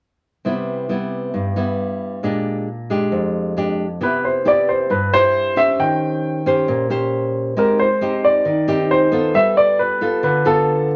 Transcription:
0.45 1.32 C3 soft
0.45 0.86 G3 soft
0.45 0.86 B3 soft
0.45 0.86 E4 soft
0.89 1.52 G3 soft
0.89 1.53 B3 soft
0.89 1.53 E4 soft
1.34 2.21 G2 medium
1.56 2.19 G3 medium
1.56 2.19 B3 medium
1.56 2.19 E4 medium
2.23 3.10 A#2 soft
2.23 2.67 G#3 soft
2.23 2.67 D4 soft
2.23 2.67 G4 medium
2.90 3.53 G#3 medium
2.90 3.53 D4 soft
2.90 3.53 G4 medium
3.12 3.99 F2 medium
3.57 3.85 G#3 soft
3.57 3.85 D4 soft
3.57 3.86 G4 medium
4.01 4.87 C3 medium
4.01 4.42 B3 soft
4.01 4.42 E4 soft
4.01 4.42 G4 soft
4.01 4.25 B4 medium
4.25 4.47 C5 medium
4.45 4.89 B3 soft
4.45 4.90 E4 soft
4.45 4.90 G4 soft
4.45 4.69 D5 medium
4.69 4.91 C5 medium
4.90 5.76 G2 medium
4.90 5.13 B4 medium
5.13 5.53 E4 medium
5.13 5.54 G4 medium
5.13 5.58 C5 loud
5.56 6.42 C#4 medium
5.56 6.42 G4 medium
5.56 6.42 C5 medium
5.56 5.80 E5 medium
5.79 6.66 D#3 medium
5.79 6.64 G5 medium
6.46 6.87 C#4 medium
6.46 6.87 G4 medium
6.46 6.87 C5 medium
6.68 7.54 A#2 medium
6.90 7.53 C#4 medium
6.90 7.53 G4 medium
6.90 7.54 C5 medium
7.57 8.43 G#3 medium
7.57 7.85 C4 soft
7.57 7.85 D#4 soft
7.57 7.86 G4 soft
7.57 7.78 A#4 medium
7.79 8.25 C5 medium
8.01 8.45 C4 soft
8.01 8.45 D#4 soft
8.01 8.46 G4 medium
8.24 8.92 D5 medium
8.45 9.32 D#3 medium
8.68 9.09 C4 medium
8.68 9.09 D#4 medium
8.68 9.09 G4 medium
8.91 9.36 C5 medium
9.12 9.97 B3 medium
9.12 9.97 F4 soft
9.12 9.98 A4 medium
9.34 10.21 G3 medium
9.34 9.55 E5 medium
9.57 9.80 D5 medium
9.79 10.20 B4 medium
10.01 10.42 B3 soft
10.01 10.42 F4 medium
10.01 10.42 A4 medium
10.23 10.95 D3 medium
10.23 10.44 B4 medium
10.45 10.95 B3 medium
10.45 10.95 F4 medium
10.45 10.95 A4 medium
10.45 10.87 A4 medium

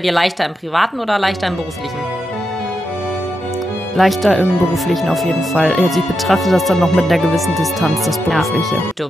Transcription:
1.22 1.51 F#2 medium
1.22 1.30 F#4 medium
1.22 1.79 C#5 medium
1.22 1.31 F#5 medium
1.50 1.79 E2 medium
1.50 1.58 E4 medium
1.50 1.80 E5 medium
1.77 2.31 B2 medium
1.77 2.34 B4 medium
1.77 2.06 F#5 medium
1.77 2.34 B5 medium
2.04 2.33 E5 medium
2.32 2.58 A2 medium
2.32 2.61 A4 medium
2.32 2.85 F#5 medium
2.32 2.61 A5 medium
2.59 2.67 G#2 medium
2.59 2.86 G#4 medium
2.59 2.85 G#5 medium
2.86 3.39 F#2 medium
2.86 3.40 F#4 medium
2.86 3.40 D5 medium
2.86 3.40 F#5 medium
3.40 3.48 F#2 medium
3.40 3.67 F#4 medium
3.40 3.97 B4 medium
3.40 3.67 F#5 medium
3.68 3.95 G#2 medium
3.68 3.76 G#4 medium
3.68 3.95 G#5 medium
3.95 4.48 F#2 medium
3.95 4.48 F#4 medium
3.95 4.52 D5 medium
3.95 4.51 F#5 medium
4.49 4.97 C#3 medium
4.49 4.64 C#5 medium
4.49 5.60 E5 medium
4.49 4.78 B5 loud
4.63 4.78 A4 medium
4.76 4.92 C#5 medium
4.76 5.06 A5 medium
4.91 5.04 A4 medium
5.04 5.52 C#3 medium
5.04 5.20 C#5 medium
5.04 5.60 E6 medium
5.18 5.33 A4 medium
5.31 5.47 C#5 medium
5.46 5.59 A4 medium
5.58 6.06 C#3 medium
5.58 5.74 G#4 medium
5.58 6.14 F5 medium
5.58 5.87 C#6 loud
5.73 5.87 F4 medium
5.85 6.00 G#4 medium
5.85 6.13 B5 loud
5.99 6.12 F4 medium
6.12 6.60 F#2 medium
6.12 6.28 A4 medium
6.12 7.20 C#5 loud
6.12 6.65 A5 loud
6.26 6.41 F#4 medium
6.40 6.54 A4 medium
6.53 6.65 F#4 medium
6.65 7.12 F#2 medium
6.65 6.80 A4 medium
6.65 6.74 A5 medium
6.79 6.93 F#4 medium
6.92 7.06 A4 medium
6.92 7.02 B5 loud
7.05 7.18 F#4 medium
7.18 7.66 F#2 medium
7.18 7.34 A4 medium
7.18 7.45 D5 medium
7.18 7.75 A5 loud
7.32 7.47 F#4 medium
7.45 7.60 A4 medium
7.45 8.24 C#5 medium
7.59 7.72 F#4 medium
7.72 8.20 A2 medium
7.72 7.87 A4 medium
7.72 8.01 G#5 loud
7.86 8.01 F#4 medium
7.99 8.14 A4 medium
7.99 8.28 F#5 medium
8.12 8.25 F#4 medium
8.26 8.73 A2 medium
8.26 8.41 A4 medium
8.26 8.54 B4 medium
8.26 8.81 C#6 loud
8.39 8.53 F#4 medium
8.52 8.67 A4 medium
8.52 8.82 A4 medium
8.66 8.79 F#4 medium
8.79 8.91 G#2 medium
8.79 8.91 G#4 medium
8.79 8.91 B4 medium
8.79 8.91 B5 loud

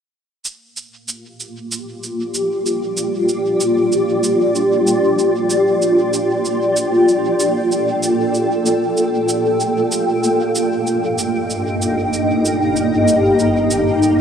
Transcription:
0.45 14.21 A#3 medium
0.45 cabasa soft
0.77 cabasa soft
0.97 7.08 G4 medium
1.05 11.76 F4 medium
1.05 cabasa soft
1.40 cabasa soft
1.72 cabasa soft
1.89 10.56 D5 medium
2.03 14.21 G5 medium
2.03 cabasa soft
2.34 cabasa soft
2.66 cabasa soft
2.97 cabasa soft
3.29 cabasa soft
3.61 cabasa soft
3.92 cabasa soft
4.24 cabasa soft
4.55 cabasa soft
4.87 cabasa soft
5.19 cabasa soft
5.50 cabasa soft
5.82 cabasa soft
6.14 cabasa soft
6.45 cabasa soft
6.77 cabasa soft
6.90 12.62 A4 medium
7.08 cabasa soft
7.40 cabasa soft
7.72 cabasa soft
8.03 cabasa soft
8.34 cabasa soft
8.66 cabasa soft
8.97 cabasa soft
9.29 cabasa soft
9.60 cabasa soft
9.92 cabasa soft
10.24 cabasa soft
10.55 14.21 G2 medium
10.55 cabasa soft
10.80 14.21 D#5 medium
10.87 14.21 G4 medium
10.87 cabasa soft
11.06 14.21 D#4 medium
11.18 cabasa soft
11.50 cabasa soft
11.82 cabasa soft
12.13 cabasa soft
12.45 cabasa soft
12.76 cabasa soft
13.08 cabasa soft
13.39 cabasa soft
13.71 cabasa soft
14.03 cabasa soft

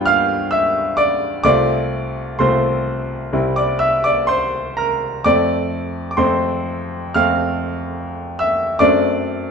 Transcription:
0.00 1.40 G2 medium
0.00 1.40 G3 soft
0.00 1.40 B3 soft
0.00 1.41 F4 soft
0.00 1.47 G5 medium
0.00 1.46 G6 loud
0.06 0.49 F5 medium
0.06 0.51 F6 loud
0.51 0.94 E5 medium
0.51 0.97 E6 medium
0.97 1.41 D5 medium
0.97 1.42 D6 medium
1.44 2.36 C2 medium
1.44 2.36 A3 soft
1.44 2.37 C4 soft
1.44 2.37 F4 soft
1.44 2.35 D5 medium
1.44 2.39 D6 medium
2.39 3.30 C2 soft
2.39 3.30 A3 soft
2.39 3.30 C4 soft
2.39 3.30 F4 soft
2.39 3.52 C5 medium
2.39 3.56 C6 medium
3.33 5.21 C2 soft
3.33 5.21 G3 soft
3.33 5.21 C4 soft
3.33 5.22 E4 soft
3.56 3.79 D5 soft
3.56 3.80 D6 medium
3.79 4.02 E5 medium
3.79 4.03 E6 medium
4.04 4.27 D5 medium
4.04 4.28 D6 medium
4.27 4.74 C5 medium
4.27 4.77 C6 medium
4.77 5.22 A#4 soft
4.77 5.25 A#5 medium
5.24 6.15 F2 soft
5.24 6.15 A3 soft
5.24 6.15 C4 soft
5.24 6.07 D5 medium
5.24 6.09 D6 medium
6.11 6.18 D6 soft
6.17 7.14 F2 soft
6.17 7.14 A3 soft
6.17 7.14 C4 soft
6.17 7.13 C5 medium
6.17 7.17 C6 medium
7.14 8.76 F2 soft
7.14 8.76 A3 soft
7.14 8.76 C4 soft
7.14 8.36 F5 medium
7.14 8.40 F6 medium
8.39 8.78 E5 medium
8.39 8.80 E6 medium
8.79 9.51 F#2 medium
8.79 9.51 A3 soft
8.79 9.51 C4 soft
8.79 9.51 D4 soft
8.79 9.51 D5 medium
8.79 9.51 D6 medium

